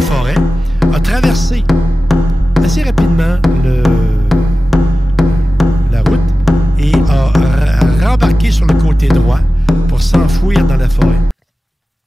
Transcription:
0.07 2.38 D#1 medium
0.36 low conga medium
0.82 low conga medium
1.24 low conga medium
1.69 low conga medium
2.11 low conga medium
2.40 4.71 F1 medium
2.56 low conga medium
2.98 low conga medium
3.44 low conga medium
3.85 low conga medium
4.31 low conga medium
4.73 7.04 F#1 medium
4.73 low conga medium
5.19 low conga medium
5.60 low conga medium
6.06 low conga medium
6.48 low conga medium
6.94 low conga medium
7.06 9.37 G#1 medium
7.35 low conga medium
7.81 low conga medium
8.23 low conga medium
8.69 low conga medium
9.10 low conga medium
9.40 11.31 D#1 medium
9.69 low conga medium
10.14 low conga medium
10.56 low conga medium
11.02 low conga medium

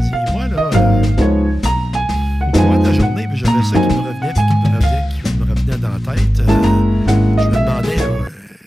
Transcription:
0.00 0.13 F#5 medium
0.13 0.55 F5 medium
0.13 muted upright bass stroke soft
0.26 0.56 C2 medium
0.26 brush sweep soft
0.26 snare soft
0.58 0.72 D#5 medium
0.58 muted upright bass stroke soft
0.71 1.17 G#1 medium
0.71 1.00 F#3 medium
0.71 1.01 A#3 medium
0.71 1.01 C4 medium
0.71 1.01 D#4 medium
0.71 1.16 F5 medium
0.71 snare medium
0.71 hi-hat pedal medium
1.03 snare soft
1.17 1.62 C#2 medium
1.17 1.45 F3 medium
1.17 1.45 G#3 medium
1.17 1.45 B3 medium
1.17 1.45 D#4 medium
1.17 1.49 C#5 medium
1.17 brush sweep soft
1.17 snare soft
1.63 2.07 B1 medium
1.63 1.94 A#5 loud
1.63 snare medium
1.63 hi-hat pedal medium
1.93 2.36 G#5 loud
1.93 snare soft
2.09 2.53 C#2 medium
2.09 brush sweep soft
2.09 snare soft
2.41 2.54 F#5 medium
2.53 2.98 F2 medium
2.53 2.99 F3 medium
2.53 2.99 G#3 medium
2.53 2.99 B3 medium
2.53 2.99 D#4 medium
2.53 snare medium
2.53 hi-hat pedal medium
2.58 2.98 G#5 loud
2.85 snare soft
2.99 3.43 G#2 medium
2.99 3.30 F#5 medium
2.99 brush sweep soft
2.99 snare soft
3.44 3.60 A#2 medium
3.44 3.75 A#5 loud
3.44 snare medium
3.44 hi-hat pedal medium
3.60 3.74 G#2 soft
3.74 3.88 F#2 medium
3.74 3.88 F#3 medium
3.74 3.88 A#3 medium
3.74 3.88 C4 medium
3.74 3.88 D#4 medium
3.74 4.17 G#5 loud
3.74 snare soft
3.89 4.34 C3 medium
3.89 brush sweep soft
3.89 snare soft
4.22 4.35 F#5 medium
4.35 4.79 G#2 medium
4.35 4.78 G#5 medium
4.35 hi-hat pedal medium
4.50 mid tom medium
4.65 mid tom medium
4.80 5.24 C#2 medium
4.80 5.00 F5 medium
4.80 brush sweep medium
4.80 kick medium
4.80 snare soft
4.80 crash medium
5.24 5.69 B1 medium
5.24 snare medium
5.24 hi-hat pedal medium
5.56 snare soft
5.71 6.15 A#1 medium
5.71 brush sweep soft
5.71 snare soft
6.16 6.60 G#1 medium
6.16 snare medium
6.16 hi-hat pedal medium
6.47 7.04 G#3 medium
6.47 7.04 A#3 medium
6.47 7.04 C#4 medium
6.47 7.04 E4 medium
6.47 6.62 A5 medium
6.47 snare soft
6.62 7.05 F#1 medium
6.62 7.04 A#5 medium
6.62 brush sweep soft
6.62 snare soft
7.06 7.50 G#1 medium
7.06 7.76 G#3 medium
7.06 7.76 A#3 medium
7.06 7.76 C#4 medium
7.06 7.76 E4 medium
7.06 7.36 F#5 medium
7.06 snare medium
7.06 hi-hat pedal medium
7.37 7.51 D#5 medium
7.37 snare soft
7.51 7.95 A#1 medium
7.51 brush sweep soft
7.51 snare soft
7.55 7.83 E5 medium
7.83 7.97 G#4 medium
7.83 snare soft
7.96 8.24 B1 medium
7.96 snare medium
7.96 hi-hat pedal medium
8.00 8.27 C#5 medium

